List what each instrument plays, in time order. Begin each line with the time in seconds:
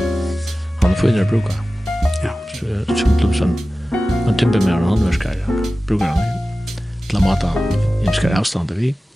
Already playing: upright bass D#2, grand piano G3 C4 C#4 F4 C#5
0.47 closed hi-hat
0.82 grand piano D#5, kick, ride
0.99 upright bass G#1
1.50 closed hi-hat
1.86 grand piano F5, open hi-hat
2.02 upright bass D#2, grand piano D#5, kick, open hi-hat
2.54 closed hi-hat
2.88 grand piano A#3 C4 F4 F#4
3.05 upright bass D2, kick, open hi-hat
3.57 closed hi-hat
3.92 grand piano A#3 C4 F4 F#4 F#5, muted upright bass stroke
4.09 upright bass A#1, grand piano F5, kick, open hi-hat
4.44 grand piano A#3 C4 F4 G#4
4.61 closed hi-hat
4.96 upright bass D2, open hi-hat
5.12 upright bass G1, kick, open hi-hat
5.48 grand piano A#3 C4 F4 A4
5.64 closed hi-hat
5.99 grand piano G5, muted upright bass stroke, open hi-hat
6.16 upright bass A#1, grand piano F5, kick, open hi-hat
6.67 closed hi-hat
7.02 open hi-hat
7.19 upright bass F1, grand piano F5, kick, open hi-hat
7.54 grand piano G#3 C4 D#4 G4 D#5
7.70 upright bass G#1, grand piano C5, closed hi-hat
8.06 grand piano D#5, open hi-hat
8.22 upright bass A#1, mid tom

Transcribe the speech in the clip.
Han får inn å bruke. Ja. Som blir sånn en timpe med en håndverskar. Han bruker han til å mata imskar avstande vi